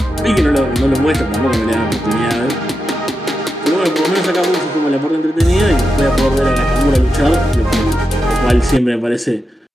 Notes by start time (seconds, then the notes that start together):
Already playing: D#3 G#3 A#3 D#4 G4 G5, riser
0.09 F1 D#4 G4 G#4 A#4 G5
0.16 G#3 A#3 D#4 D#5, closed hi-hat
0.20 G4
0.37 kick, snare, closed hi-hat
0.48 F1 D#4 G4 G#4 A#4 G5
0.56 closed hi-hat
0.74 F1 G#3 A#3 D#4 G4 G#4 A#4 F5, kick, snare, closed hi-hat
0.95 closed hi-hat
1.06 F1 D#4 G4 G#4 A#4 F5
1.15 F5, kick, snare, closed hi-hat
1.34 F1 D#4 G4 G#4 A#4 D#5, closed hi-hat
1.44 C5
1.53 kick, snare, closed hi-hat
1.64 F1 D#4 G4 G#4 A#4 G5
1.73 A#4, closed hi-hat
1.81 G#3 A#3 D#4 G4
1.92 kick, snare, closed hi-hat
2.02 F1 D#4 G4 G#4 A#4 G5
2.11 closed hi-hat
2.29 F1 G#3 A#3 C4 D#4 G4 G#4 A#4 F5, kick, snare, closed hi-hat
2.33 G4
2.50 snare, closed hi-hat
2.60 F1 D#4 G4 G#4 A#4 F5
2.69 kick, snare, closed hi-hat
2.89 F1 D#4 G4 G#4 A#4 D#5, snare, closed hi-hat
2.99 D#5
3.06 F1 G#3 A#3 D#4 G4 G#4 A#4 F5, kick, snare, closed hi-hat
3.10 G4
3.27 snare, closed hi-hat
3.38 F1 D#4 G4 G#4 A#4 F5
3.47 kick, snare, closed hi-hat
3.66 F1 D#4 G4 G#4 A#4 D#5, snare, closed hi-hat
3.77 D#5
3.83 F1 G#3 A#3 D#4 G4 G#4 A#4 D#5 F5, kick, snare, closed hi-hat
3.96 snare
4.05 snare, closed hi-hat
4.15 F1 D#4 G4 G#4 A#4 F5, snare
4.22 F1 G#3 A#3 D#4 G4 G#4 A#4 D#5 F5, kick, snare, closed hi-hat
4.26 G4
4.35 snare
4.44 snare, closed hi-hat
4.54 F1 D#4 G4 G#4 A#4 F5, snare
5.40 F1 D#4 G4 G#4 A#4 F5, kick, closed hi-hat, crash, impact
5.51 G4
5.60 A#4, closed hi-hat
5.70 F1 D#4 G4 G#4 A#4 F5
5.79 C5, closed hi-hat
5.89 D#5
5.98 F1 D#4 G4 G#4 A#4 D#5, closed hi-hat
6.09 F4 D#5
6.18 D#4 C5, snare, closed hi-hat
6.28 F1 D#4 G4 G#4 A#4 G5
6.37 A#4 D#5, closed hi-hat
6.48 G4
6.57 C5, closed hi-hat
6.67 F1 D#4 G4 G#4 A#4 D#5 G5
6.76 G#4, open hi-hat
6.81 closed hi-hat
6.86 F4
6.95 F1 D#4 G4 G#4 A#4 F5, kick, closed hi-hat
7.06 G4
7.15 A#4, closed hi-hat
7.25 F1 D#4 G4 G#4 A#4 F5
7.34 C5 F5, closed hi-hat
7.45 D#5
7.53 D#4 G4 G#4 A#4 D#5, kick, closed hi-hat
7.64 F4 C5
7.73 snare, closed hi-hat
7.83 F1 D#4 G4 G#4 A#4 G5
7.92 A#4, closed hi-hat
8.03 G4
8.11 C5, closed hi-hat
8.22 F1 D#4 G4 G#4 A#4 D#5 G5
8.31 G#4, open hi-hat
8.36 closed hi-hat
8.41 F4
8.50 D#4 G4 G#4 A#4 F5, kick, closed hi-hat
8.61 G4
8.69 A#4, closed hi-hat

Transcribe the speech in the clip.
Y que no lo, no lo muestran, tampoco no le dan oportunidades. Pero bueno, por lo menos acá Bugs es como la parte entretenida y voy a poder ver a Nakamura luchar, lo, que, lo cual siempre me parece